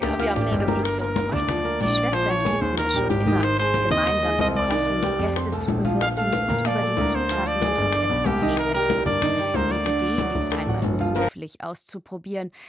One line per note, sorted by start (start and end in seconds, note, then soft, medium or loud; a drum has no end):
0.00 0.34 D2 medium
0.00 0.14 A#3 medium
0.00 0.49 G4 medium
0.00 0.14 A#4 medium
0.00 0.14 A#5 medium
0.00 high bongo loud
0.00 high conga soft
0.00 maracas soft
0.19 0.33 F4 medium
0.19 0.33 F5 medium
0.19 0.33 F6 medium
0.19 high bongo medium
0.19 high conga soft
0.19 maracas medium
0.35 0.51 A1 medium
0.35 0.62 D4 medium
0.35 0.62 D5 medium
0.35 0.62 D6 medium
0.35 low bongo medium
0.35 high conga soft
0.35 maracas medium
0.51 1.27 G1 medium
0.51 0.85 G4 medium
0.51 high conga medium
0.51 maracas medium
0.67 0.81 A#3 medium
0.67 0.81 A#4 medium
0.67 0.81 A#5 medium
0.67 low bongo loud
0.67 high conga medium
0.67 maracas soft
0.84 1.00 A#4 loud
0.84 high bongo medium
0.84 high conga soft
0.84 maracas medium
1.00 1.28 A#3 medium
1.00 1.35 A#4 medium
1.00 1.28 A#4 medium
1.00 1.28 A#5 medium
1.00 high bongo soft
1.00 high conga soft
1.16 high bongo medium
1.16 high conga loud
1.16 maracas medium
1.32 1.77 D2 medium
1.32 1.46 D4 medium
1.32 1.46 D5 medium
1.32 1.81 D5 loud
1.32 1.46 D6 medium
1.32 high bongo soft
1.32 high conga soft
1.32 low conga medium
1.32 maracas soft
1.48 1.62 F3 medium
1.48 1.62 F4 medium
1.48 1.62 F5 medium
1.48 high bongo medium
1.48 high conga soft
1.48 low conga medium
1.48 maracas medium
1.64 1.78 A#3 medium
1.64 1.78 A#4 medium
1.64 1.78 A#5 medium
1.64 high conga soft
1.80 2.56 A#1 medium
1.80 2.08 D4 medium
1.80 2.08 D5 medium
1.80 2.16 D5 loud
1.80 2.08 D6 medium
1.80 high bongo soft
1.80 low bongo medium
1.80 high conga medium
1.80 maracas medium
1.97 maracas soft
2.12 2.39 F3 medium
2.12 2.39 F4 medium
2.12 2.32 C5 loud
2.12 2.40 F5 medium
2.12 high bongo medium
2.12 high conga soft
2.12 maracas medium
2.29 2.63 C#5 medium
2.29 high bongo soft
2.29 high conga soft
2.29 maracas medium
2.45 2.72 G#3 medium
2.45 2.72 G#4 medium
2.45 2.72 G#5 medium
2.45 high bongo medium
2.45 high conga medium
2.45 maracas medium
2.61 2.92 D#2 medium
2.61 2.77 C5 medium
2.61 high bongo soft
2.61 high conga soft
2.61 maracas soft
2.77 2.92 A#3 medium
2.77 3.08 A#4 loud
2.77 2.92 A#4 medium
2.77 2.92 A#5 medium
2.77 high bongo medium
2.77 high conga soft
2.77 maracas medium
2.93 3.09 A#1 medium
2.93 3.21 G3 medium
2.93 3.21 G4 medium
2.93 3.22 G5 medium
2.93 high conga soft
3.09 3.85 G#1 medium
3.09 3.45 G4 loud
3.09 high bongo soft
3.09 low bongo medium
3.09 high conga medium
3.09 maracas medium
3.26 3.53 D#3 medium
3.26 3.53 D#4 medium
3.26 3.54 D#5 medium
3.26 high conga medium
3.26 maracas soft
3.42 3.59 C5 loud
3.42 high bongo medium
3.42 high conga soft
3.42 maracas medium
3.58 3.86 G#3 medium
3.58 3.86 G#4 medium
3.58 3.89 C5 loud
3.58 3.86 G#5 medium
3.58 high bongo soft
3.58 high conga soft
3.58 maracas medium
3.74 high bongo medium
3.74 high conga medium
3.74 maracas medium
3.90 4.36 D#2 medium
3.90 4.04 C4 medium
3.90 4.04 C5 medium
3.90 4.36 D#5 loud
3.90 4.04 C6 medium
3.90 high bongo soft
3.90 high conga soft
3.90 low conga medium
3.90 maracas soft
4.07 4.21 D#3 medium
4.07 4.21 D#4 medium
4.07 4.21 D#5 medium
4.07 high bongo medium
4.07 high conga soft
4.07 maracas medium
4.23 4.36 G#3 medium
4.23 4.36 G#4 medium
4.23 4.36 G#5 medium
4.23 high conga soft
4.23 maracas medium
4.39 5.14 C2 loud
4.39 4.66 C4 medium
4.39 4.66 C5 medium
4.39 4.48 D#5 loud
4.39 4.66 C6 medium
4.39 high bongo soft
4.39 low bongo medium
4.39 high conga medium
4.39 maracas medium
4.55 5.49 D5 loud
4.55 high conga medium
4.55 maracas soft
4.71 4.98 D#3 medium
4.71 4.98 D#4 medium
4.71 4.98 D5 medium
4.71 high bongo medium
4.71 high conga soft
4.71 maracas medium
4.87 high bongo soft
4.87 high conga soft
5.03 5.30 G3 medium
5.03 5.30 G4 medium
5.03 5.30 G5 medium
5.03 high bongo medium
5.03 high conga medium
5.03 maracas medium
5.19 5.50 F2 medium
5.19 high bongo soft
5.19 high conga soft
5.19 maracas soft
5.35 5.50 C4 medium
5.35 5.50 C5 medium
5.35 5.50 C6 medium
5.35 high bongo medium
5.35 high conga soft
5.35 maracas medium
5.52 5.67 C2 medium
5.52 5.79 A3 medium
5.52 5.79 A4 medium
5.52 5.79 A5 medium
5.52 high conga soft
5.52 maracas medium
5.67 6.43 A#1 medium
5.67 high bongo soft
5.67 low bongo medium
5.67 high conga medium
5.67 maracas medium
5.84 6.11 F3 medium
5.84 6.11 F4 medium
5.84 6.12 F5 medium
5.84 high conga medium
5.84 maracas soft
6.00 6.09 F5 loud
6.00 high bongo medium
6.00 high conga soft
6.00 maracas medium
6.16 6.44 A3 medium
6.16 6.44 A4 medium
6.16 6.68 F5 loud
6.16 6.44 A5 medium
6.16 high bongo soft
6.16 high conga soft
6.16 maracas medium
6.33 high bongo medium
6.33 high conga medium
6.33 maracas medium
6.49 6.94 A#2 medium
6.49 6.62 A#3 medium
6.49 6.63 A#4 medium
6.49 6.63 A#5 medium
6.49 high bongo soft
6.49 high conga soft
6.49 low conga medium
6.49 maracas soft
6.65 6.79 F3 medium
6.65 6.79 F4 medium
6.65 7.16 D5 loud
6.65 6.79 F5 medium
6.65 high bongo medium
6.65 high conga soft
6.65 maracas medium
6.82 6.95 A3 medium
6.82 6.96 A4 medium
6.82 6.95 A5 medium
6.82 high conga soft
6.97 7.72 D2 loud
6.97 7.26 A#3 medium
6.97 7.25 A#4 medium
6.97 7.26 A#5 medium
6.97 high bongo soft
6.97 low bongo medium
6.97 high conga medium
6.97 maracas medium
7.14 7.49 C5 loud
7.14 maracas soft
7.29 7.57 F3 medium
7.29 7.57 F4 medium
7.29 7.57 F5 medium
7.29 high bongo medium
7.29 high conga soft
7.29 maracas medium
7.45 8.28 D5 loud
7.45 high bongo soft
7.45 high conga soft
7.45 maracas medium
7.62 7.89 G#3 medium
7.62 7.89 G#4 medium
7.62 7.89 G#5 medium
7.62 high bongo medium
7.62 high conga medium
7.62 maracas medium
7.77 8.08 G1 medium
7.77 high bongo soft
7.77 high conga soft
7.77 maracas soft
7.93 8.07 D4 medium
7.93 8.07 D5 medium
7.93 8.08 D6 medium
7.93 high bongo medium
7.93 high conga soft
7.93 maracas medium
8.09 8.25 B1 medium
8.09 8.37 B3 medium
8.09 8.37 B4 medium
8.09 8.37 B5 medium
8.09 high conga soft
8.25 9.01 C2 loud
8.25 8.58 G4 medium
8.25 high bongo soft
8.25 low bongo medium
8.25 high conga medium
8.25 maracas medium
8.42 8.69 D#3 medium
8.42 8.69 D#4 medium
8.42 8.69 D#5 medium
8.42 high conga medium
8.42 maracas soft
8.57 8.74 A#4 loud
8.57 high bongo medium
8.57 high conga soft
8.57 maracas medium
8.74 9.01 G3 medium
8.74 9.02 G4 medium
8.74 9.04 A#4 loud
8.74 9.02 G5 medium
8.74 high bongo soft
8.74 high conga soft
8.90 high bongo medium
8.90 high conga medium
8.90 maracas medium
9.06 9.51 G2 medium
9.06 9.20 A#3 medium
9.06 9.20 A#4 medium
9.06 9.57 D5 loud
9.06 9.20 A#5 medium
9.06 high bongo soft
9.06 high conga soft
9.06 low conga medium
9.06 maracas soft
9.22 9.36 D#3 medium
9.22 9.36 D#4 medium
9.22 9.36 D#5 medium
9.22 high bongo medium
9.22 high conga soft
9.22 low conga medium
9.22 maracas medium
9.38 9.52 G3 medium
9.38 9.52 G4 medium
9.38 9.53 G5 medium
9.38 high conga soft
9.38 maracas medium
9.54 10.29 D2 loud
9.54 9.82 A#3 medium
9.54 9.82 A#4 medium
9.54 9.73 C5 medium
9.54 9.82 A#5 medium
9.54 high bongo soft
9.54 low bongo medium
9.54 high conga medium
9.54 maracas medium
9.70 10.84 D5 medium
9.70 maracas soft
9.86 10.13 D3 medium
9.86 10.13 D4 medium
9.86 10.14 D5 medium
9.86 high bongo medium
9.86 maracas medium
10.02 high bongo soft
10.02 high conga soft
10.18 10.46 F#3 medium
10.18 10.46 F#4 medium
10.18 10.46 F#5 medium
10.18 high bongo medium
10.18 high conga medium
10.18 maracas medium
10.35 10.65 D2 medium
10.35 high bongo soft
10.35 high conga soft
10.35 maracas soft
10.50 10.65 A3 medium
10.50 10.65 A4 medium
10.50 10.65 A5 medium
10.50 high bongo medium
10.50 high conga soft
10.50 maracas medium
10.66 10.82 A1 medium
10.66 10.94 F#3 medium
10.66 10.94 F#4 medium
10.66 10.95 F#5 medium
10.66 high conga soft
10.82 11.29 G1 medium
10.82 high bongo soft
10.82 low bongo medium
10.82 high conga medium
10.82 maracas medium
10.99 11.13 F3 medium
10.99 11.13 F4 medium
10.99 11.13 F5 medium
10.99 high conga medium
10.99 maracas soft
11.15 11.29 F3 loud
11.15 11.29 A#4 medium
11.15 cowbell loud
11.15 high conga soft
11.15 maracas medium